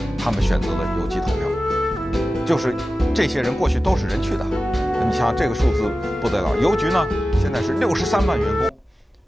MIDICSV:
0, 0, Header, 1, 5, 480
1, 0, Start_track
1, 0, Key_signature, 3, "minor"
1, 0, Tempo, 433213
1, 442, Time_signature, 4, 2, 24, 8
1, 9630, End_track
2, 0, Start_track
2, 0, Title_t, "Alto flute"
2, 0, Program_c, 0, 73
2, 0, Note_on_c, 0, 61, 74
2, 225, Note_off_c, 0, 61, 0
2, 712, Note_on_c, 0, 64, 93
2, 1144, Note_off_c, 0, 64, 0
2, 1211, Note_on_c, 0, 66, 82
2, 1411, Note_off_c, 0, 66, 0
2, 1466, Note_on_c, 0, 68, 91
2, 1700, Note_on_c, 0, 69, 108
2, 1717, Note_off_c, 0, 68, 0
2, 2181, Note_on_c, 0, 64, 91
2, 2198, Note_off_c, 0, 69, 0
2, 4070, Note_off_c, 0, 64, 0
2, 4585, Note_on_c, 0, 64, 83
2, 5058, Note_on_c, 0, 66, 100
2, 5075, Note_off_c, 0, 64, 0
2, 6228, Note_on_c, 0, 68, 90
2, 6245, Note_off_c, 0, 66, 0
2, 6472, Note_on_c, 0, 65, 90
2, 6488, Note_off_c, 0, 68, 0
2, 7176, Note_off_c, 0, 65, 0
2, 7196, Note_on_c, 0, 68, 92
2, 7422, Note_on_c, 0, 69, 104
2, 7439, Note_off_c, 0, 68, 0
2, 7891, Note_off_c, 0, 69, 0
2, 8371, Note_on_c, 0, 64, 92
2, 8873, Note_on_c, 0, 66, 82
2, 8890, Note_off_c, 0, 64, 0
2, 9097, Note_off_c, 0, 66, 0
2, 9114, Note_on_c, 0, 68, 97
2, 9347, Note_on_c, 0, 69, 115
2, 9363, Note_off_c, 0, 68, 0
2, 9630, Note_off_c, 0, 69, 0
2, 9630, End_track
3, 0, Start_track
3, 0, Title_t, "Nylon-string guitar"
3, 0, Program_c, 1, 24
3, 0, Note_on_c, 1, 49, 52
3, 0, Note_on_c, 1, 53, 51
3, 0, Note_on_c, 1, 59, 48
3, 0, Note_on_c, 1, 62, 57
3, 403, Note_off_c, 1, 53, 0
3, 406, Note_off_c, 1, 59, 0
3, 407, Note_off_c, 1, 62, 0
3, 425, Note_off_c, 1, 49, 0
3, 446, Note_on_c, 1, 54, 50
3, 453, Note_on_c, 1, 64, 46
3, 454, Note_on_c, 1, 59, 48
3, 458, Note_on_c, 1, 69, 47
3, 587, Note_off_c, 1, 59, 0
3, 589, Note_off_c, 1, 64, 0
3, 590, Note_off_c, 1, 69, 0
3, 687, Note_on_c, 1, 59, 52
3, 693, Note_on_c, 1, 64, 57
3, 700, Note_on_c, 1, 69, 62
3, 1366, Note_off_c, 1, 59, 0
3, 1369, Note_off_c, 1, 64, 0
3, 1372, Note_off_c, 1, 69, 0
3, 1380, Note_off_c, 1, 54, 0
3, 1404, Note_on_c, 1, 49, 56
3, 1410, Note_on_c, 1, 59, 52
3, 1410, Note_on_c, 1, 64, 53
3, 1415, Note_on_c, 1, 69, 67
3, 1713, Note_off_c, 1, 59, 0
3, 1715, Note_off_c, 1, 69, 0
3, 1716, Note_off_c, 1, 64, 0
3, 1880, Note_on_c, 1, 59, 53
3, 1884, Note_on_c, 1, 64, 55
3, 1892, Note_on_c, 1, 69, 54
3, 2339, Note_off_c, 1, 49, 0
3, 2341, Note_off_c, 1, 59, 0
3, 2344, Note_off_c, 1, 64, 0
3, 2346, Note_off_c, 1, 69, 0
3, 2367, Note_on_c, 1, 57, 54
3, 2373, Note_on_c, 1, 60, 54
3, 2374, Note_on_c, 1, 67, 54
3, 2379, Note_on_c, 1, 71, 58
3, 2568, Note_off_c, 1, 60, 0
3, 2569, Note_off_c, 1, 67, 0
3, 2572, Note_off_c, 1, 71, 0
3, 2597, Note_on_c, 1, 60, 56
3, 2605, Note_on_c, 1, 67, 58
3, 2608, Note_on_c, 1, 71, 61
3, 3282, Note_off_c, 1, 60, 0
3, 3282, Note_off_c, 1, 71, 0
3, 3283, Note_off_c, 1, 67, 0
3, 3300, Note_off_c, 1, 57, 0
3, 3317, Note_on_c, 1, 50, 58
3, 3322, Note_on_c, 1, 60, 54
3, 3323, Note_on_c, 1, 66, 53
3, 3328, Note_on_c, 1, 71, 55
3, 3629, Note_off_c, 1, 60, 0
3, 3631, Note_off_c, 1, 66, 0
3, 3633, Note_off_c, 1, 71, 0
3, 3801, Note_on_c, 1, 60, 56
3, 3806, Note_on_c, 1, 66, 59
3, 3809, Note_on_c, 1, 71, 61
3, 4123, Note_off_c, 1, 60, 0
3, 4126, Note_off_c, 1, 66, 0
3, 4126, Note_off_c, 1, 71, 0
3, 4255, Note_off_c, 1, 50, 0
3, 4278, Note_on_c, 1, 55, 47
3, 4282, Note_on_c, 1, 59, 53
3, 4287, Note_on_c, 1, 66, 47
3, 4294, Note_on_c, 1, 69, 55
3, 4757, Note_off_c, 1, 59, 0
3, 4759, Note_off_c, 1, 66, 0
3, 4764, Note_off_c, 1, 69, 0
3, 4999, Note_on_c, 1, 59, 61
3, 5006, Note_on_c, 1, 66, 58
3, 5009, Note_on_c, 1, 69, 68
3, 5216, Note_off_c, 1, 55, 0
3, 5246, Note_on_c, 1, 50, 53
3, 5441, Note_off_c, 1, 59, 0
3, 5445, Note_off_c, 1, 66, 0
3, 5445, Note_off_c, 1, 69, 0
3, 5466, Note_on_c, 1, 59, 58
3, 5470, Note_on_c, 1, 66, 60
3, 5478, Note_on_c, 1, 69, 64
3, 6174, Note_off_c, 1, 59, 0
3, 6174, Note_off_c, 1, 66, 0
3, 6179, Note_off_c, 1, 50, 0
3, 6180, Note_off_c, 1, 69, 0
3, 6202, Note_on_c, 1, 49, 56
3, 6208, Note_on_c, 1, 57, 50
3, 6211, Note_on_c, 1, 59, 52
3, 6211, Note_on_c, 1, 65, 53
3, 6644, Note_off_c, 1, 59, 0
3, 6645, Note_off_c, 1, 57, 0
3, 6647, Note_off_c, 1, 65, 0
3, 6678, Note_on_c, 1, 57, 60
3, 6686, Note_on_c, 1, 59, 49
3, 6686, Note_on_c, 1, 65, 58
3, 7121, Note_off_c, 1, 57, 0
3, 7123, Note_off_c, 1, 59, 0
3, 7125, Note_off_c, 1, 65, 0
3, 7138, Note_off_c, 1, 49, 0
3, 7159, Note_on_c, 1, 57, 59
3, 7165, Note_on_c, 1, 59, 50
3, 7169, Note_on_c, 1, 65, 57
3, 7841, Note_off_c, 1, 57, 0
3, 7844, Note_off_c, 1, 59, 0
3, 7845, Note_off_c, 1, 65, 0
3, 7865, Note_on_c, 1, 57, 62
3, 7871, Note_on_c, 1, 64, 58
3, 7877, Note_on_c, 1, 68, 61
3, 8116, Note_on_c, 1, 54, 45
3, 8794, Note_off_c, 1, 57, 0
3, 8797, Note_off_c, 1, 64, 0
3, 8800, Note_off_c, 1, 68, 0
3, 8842, Note_on_c, 1, 57, 56
3, 8850, Note_on_c, 1, 64, 63
3, 8855, Note_on_c, 1, 68, 62
3, 9054, Note_off_c, 1, 54, 0
3, 9067, Note_on_c, 1, 49, 54
3, 9283, Note_off_c, 1, 57, 0
3, 9287, Note_off_c, 1, 64, 0
3, 9289, Note_off_c, 1, 68, 0
3, 9318, Note_on_c, 1, 57, 59
3, 9324, Note_on_c, 1, 64, 57
3, 9630, Note_off_c, 1, 49, 0
3, 9630, Note_off_c, 1, 57, 0
3, 9630, Note_off_c, 1, 64, 0
3, 9630, End_track
4, 0, Start_track
4, 0, Title_t, "Upright bass"
4, 0, Program_c, 2, 32
4, 0, Note_on_c, 2, 32, 88
4, 398, Note_off_c, 2, 32, 0
4, 439, Note_on_c, 2, 30, 90
4, 664, Note_off_c, 2, 30, 0
4, 675, Note_on_c, 2, 30, 76
4, 1354, Note_off_c, 2, 30, 0
4, 1405, Note_on_c, 2, 37, 90
4, 2078, Note_off_c, 2, 37, 0
4, 2119, Note_on_c, 2, 30, 92
4, 2343, Note_off_c, 2, 30, 0
4, 2358, Note_on_c, 2, 33, 89
4, 2582, Note_off_c, 2, 33, 0
4, 2590, Note_on_c, 2, 33, 78
4, 3271, Note_off_c, 2, 33, 0
4, 3322, Note_on_c, 2, 38, 93
4, 3996, Note_off_c, 2, 38, 0
4, 4045, Note_on_c, 2, 38, 99
4, 4266, Note_off_c, 2, 38, 0
4, 4288, Note_on_c, 2, 31, 103
4, 4507, Note_off_c, 2, 31, 0
4, 4521, Note_on_c, 2, 31, 80
4, 5196, Note_off_c, 2, 31, 0
4, 5246, Note_on_c, 2, 38, 81
4, 5918, Note_off_c, 2, 38, 0
4, 5964, Note_on_c, 2, 35, 84
4, 6185, Note_off_c, 2, 35, 0
4, 6203, Note_on_c, 2, 37, 92
4, 6425, Note_off_c, 2, 37, 0
4, 6432, Note_on_c, 2, 37, 80
4, 7111, Note_off_c, 2, 37, 0
4, 7156, Note_on_c, 2, 32, 86
4, 7834, Note_off_c, 2, 32, 0
4, 7876, Note_on_c, 2, 37, 91
4, 8101, Note_off_c, 2, 37, 0
4, 8120, Note_on_c, 2, 42, 99
4, 8336, Note_off_c, 2, 42, 0
4, 8343, Note_on_c, 2, 42, 82
4, 9027, Note_off_c, 2, 42, 0
4, 9077, Note_on_c, 2, 37, 93
4, 9630, Note_off_c, 2, 37, 0
4, 9630, End_track
5, 0, Start_track
5, 0, Title_t, "Drums"
5, 201, Note_on_c, 9, 38, 39
5, 312, Note_off_c, 9, 38, 0
5, 361, Note_on_c, 9, 43, 54
5, 441, Note_on_c, 9, 36, 55
5, 447, Note_on_c, 9, 42, 43
5, 472, Note_off_c, 9, 43, 0
5, 552, Note_off_c, 9, 36, 0
5, 557, Note_off_c, 9, 42, 0
5, 682, Note_on_c, 9, 37, 52
5, 682, Note_on_c, 9, 42, 24
5, 793, Note_off_c, 9, 37, 0
5, 793, Note_off_c, 9, 42, 0
5, 924, Note_on_c, 9, 42, 41
5, 1035, Note_off_c, 9, 42, 0
5, 1161, Note_on_c, 9, 36, 23
5, 1166, Note_on_c, 9, 42, 24
5, 1272, Note_off_c, 9, 36, 0
5, 1277, Note_off_c, 9, 42, 0
5, 1403, Note_on_c, 9, 36, 54
5, 1407, Note_on_c, 9, 37, 53
5, 1407, Note_on_c, 9, 42, 40
5, 1514, Note_off_c, 9, 36, 0
5, 1518, Note_off_c, 9, 37, 0
5, 1518, Note_off_c, 9, 42, 0
5, 1646, Note_on_c, 9, 42, 29
5, 1757, Note_off_c, 9, 42, 0
5, 1883, Note_on_c, 9, 42, 42
5, 1994, Note_off_c, 9, 42, 0
5, 2120, Note_on_c, 9, 42, 29
5, 2121, Note_on_c, 9, 36, 26
5, 2231, Note_off_c, 9, 42, 0
5, 2232, Note_off_c, 9, 36, 0
5, 2361, Note_on_c, 9, 36, 59
5, 2362, Note_on_c, 9, 37, 60
5, 2362, Note_on_c, 9, 42, 45
5, 2472, Note_off_c, 9, 36, 0
5, 2473, Note_off_c, 9, 37, 0
5, 2473, Note_off_c, 9, 42, 0
5, 2605, Note_on_c, 9, 42, 29
5, 2715, Note_off_c, 9, 42, 0
5, 2844, Note_on_c, 9, 42, 46
5, 2955, Note_off_c, 9, 42, 0
5, 3081, Note_on_c, 9, 36, 23
5, 3082, Note_on_c, 9, 37, 51
5, 3082, Note_on_c, 9, 42, 29
5, 3192, Note_off_c, 9, 36, 0
5, 3192, Note_off_c, 9, 37, 0
5, 3192, Note_off_c, 9, 42, 0
5, 3321, Note_on_c, 9, 42, 38
5, 3322, Note_on_c, 9, 36, 59
5, 3431, Note_off_c, 9, 42, 0
5, 3433, Note_off_c, 9, 36, 0
5, 3564, Note_on_c, 9, 42, 28
5, 3675, Note_off_c, 9, 42, 0
5, 3805, Note_on_c, 9, 37, 56
5, 3805, Note_on_c, 9, 42, 42
5, 3915, Note_off_c, 9, 37, 0
5, 3915, Note_off_c, 9, 42, 0
5, 4045, Note_on_c, 9, 36, 25
5, 4052, Note_on_c, 9, 42, 28
5, 4156, Note_off_c, 9, 36, 0
5, 4163, Note_off_c, 9, 42, 0
5, 4286, Note_on_c, 9, 36, 59
5, 4289, Note_on_c, 9, 42, 39
5, 4397, Note_off_c, 9, 36, 0
5, 4400, Note_off_c, 9, 42, 0
5, 4528, Note_on_c, 9, 37, 54
5, 4528, Note_on_c, 9, 42, 27
5, 4639, Note_off_c, 9, 37, 0
5, 4639, Note_off_c, 9, 42, 0
5, 4769, Note_on_c, 9, 42, 43
5, 4880, Note_off_c, 9, 42, 0
5, 5007, Note_on_c, 9, 36, 22
5, 5014, Note_on_c, 9, 42, 26
5, 5118, Note_off_c, 9, 36, 0
5, 5125, Note_off_c, 9, 42, 0
5, 5247, Note_on_c, 9, 36, 55
5, 5249, Note_on_c, 9, 37, 52
5, 5249, Note_on_c, 9, 42, 38
5, 5358, Note_off_c, 9, 36, 0
5, 5360, Note_off_c, 9, 37, 0
5, 5360, Note_off_c, 9, 42, 0
5, 5487, Note_on_c, 9, 42, 25
5, 5597, Note_off_c, 9, 42, 0
5, 5723, Note_on_c, 9, 42, 41
5, 5834, Note_off_c, 9, 42, 0
5, 5961, Note_on_c, 9, 42, 28
5, 5962, Note_on_c, 9, 36, 28
5, 6072, Note_off_c, 9, 42, 0
5, 6073, Note_off_c, 9, 36, 0
5, 6198, Note_on_c, 9, 37, 59
5, 6198, Note_on_c, 9, 42, 41
5, 6201, Note_on_c, 9, 36, 63
5, 6309, Note_off_c, 9, 37, 0
5, 6309, Note_off_c, 9, 42, 0
5, 6312, Note_off_c, 9, 36, 0
5, 6446, Note_on_c, 9, 42, 27
5, 6556, Note_off_c, 9, 42, 0
5, 6684, Note_on_c, 9, 42, 44
5, 6795, Note_off_c, 9, 42, 0
5, 6919, Note_on_c, 9, 36, 24
5, 6922, Note_on_c, 9, 37, 57
5, 6922, Note_on_c, 9, 42, 30
5, 7030, Note_off_c, 9, 36, 0
5, 7033, Note_off_c, 9, 37, 0
5, 7033, Note_off_c, 9, 42, 0
5, 7160, Note_on_c, 9, 36, 56
5, 7165, Note_on_c, 9, 42, 41
5, 7271, Note_off_c, 9, 36, 0
5, 7275, Note_off_c, 9, 42, 0
5, 7402, Note_on_c, 9, 42, 28
5, 7513, Note_off_c, 9, 42, 0
5, 7641, Note_on_c, 9, 37, 55
5, 7641, Note_on_c, 9, 42, 41
5, 7752, Note_off_c, 9, 37, 0
5, 7752, Note_off_c, 9, 42, 0
5, 7879, Note_on_c, 9, 36, 27
5, 7881, Note_on_c, 9, 42, 30
5, 7990, Note_off_c, 9, 36, 0
5, 7992, Note_off_c, 9, 42, 0
5, 8119, Note_on_c, 9, 36, 65
5, 8119, Note_on_c, 9, 42, 45
5, 8230, Note_off_c, 9, 36, 0
5, 8230, Note_off_c, 9, 42, 0
5, 8360, Note_on_c, 9, 37, 62
5, 8360, Note_on_c, 9, 42, 23
5, 8470, Note_off_c, 9, 37, 0
5, 8470, Note_off_c, 9, 42, 0
5, 8600, Note_on_c, 9, 42, 41
5, 8710, Note_off_c, 9, 42, 0
5, 8838, Note_on_c, 9, 36, 24
5, 8839, Note_on_c, 9, 42, 25
5, 8949, Note_off_c, 9, 36, 0
5, 8950, Note_off_c, 9, 42, 0
5, 9078, Note_on_c, 9, 36, 57
5, 9078, Note_on_c, 9, 37, 57
5, 9078, Note_on_c, 9, 42, 37
5, 9189, Note_off_c, 9, 36, 0
5, 9189, Note_off_c, 9, 37, 0
5, 9189, Note_off_c, 9, 42, 0
5, 9322, Note_on_c, 9, 42, 28
5, 9433, Note_off_c, 9, 42, 0
5, 9561, Note_on_c, 9, 42, 45
5, 9630, Note_off_c, 9, 42, 0
5, 9630, End_track
0, 0, End_of_file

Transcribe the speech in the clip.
他们选择了邮寄投票。就是这些人过去都是人去的，你想这个数字不得了。邮局呢，现在是六十三万员工，